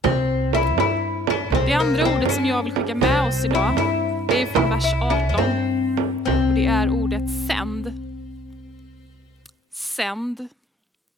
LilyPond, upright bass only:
\new Staff \with { instrumentName = "Upright bass" } { \clef bass \time 6/8 \tempo 4. = 75 c,4. g,4. | c,4. g,4. | c,4. g,4. | c,4. g,4. |
c,2.~ | c,2. | }